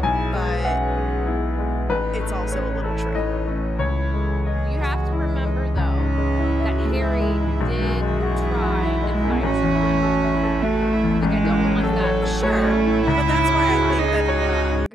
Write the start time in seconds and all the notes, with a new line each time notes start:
Already playing: E3 G#4
0.03 B1 E4 B4 G#5
0.34 G#3 D#4
0.65 C#4 E5 F#5
0.96 G#4
1.26 B3 E4
1.58 G#3
1.89 A1 D#4 A4 B4 C#5
2.20 A3
2.52 C#4 C#5
2.84 E4 A4
3.14 E3 D#4 D#5
3.47 A3 C#4
3.79 C#2 E3 E4 G#4 C#5 D#5
4.14 G#3
4.46 G#4 D#5
4.79 F#4 G#4
5.12 E4
5.45 G#3 D#4
5.76 C#2 E3 C#4 G#4 E5
5.98 G#2
6.18 G#3
6.38 E4
6.60 E5
6.67 F#4
6.79 E4
6.85 A3
6.99 G#3 E4 E5
7.20 G#3
7.40 G#2
7.46 E3
7.60 B1 F#3 F#4
7.77 F#2 G#3
7.93 F#3
8.01 G#3
8.08 D#3
8.21 E3 F#4 G#4
8.42 E5
8.62 F#4
8.83 E4 E5
9.02 G#3
9.14 G#3
9.24 F#2
9.31 B3
9.43 A1 E3 C#4 F#4 A5
9.63 E2
9.75 E4
9.83 A3
10.03 F#4 A4
10.24 E5
10.35 E4
10.43 A4
10.62 A3 F#4 E5
10.82 A3
10.93 E4
11.04 E2
11.23 A1 F#3 G#3 C#4 C#5
11.44 A2
11.64 C#4
11.83 F#3 A4
12.03 C#5
12.22 A4
12.43 A3 F#4 C#5
12.64 C#4
12.73 E4
12.86 A2
13.06 C#2 G#3 E4 G#4
13.28 G#2
13.48 C#4
13.68 F#4 G#4
13.89 C#5
13.99 D#4 G#4
14.08 G#4
14.28 F#4 C#5
14.49 C#4
14.69 G#2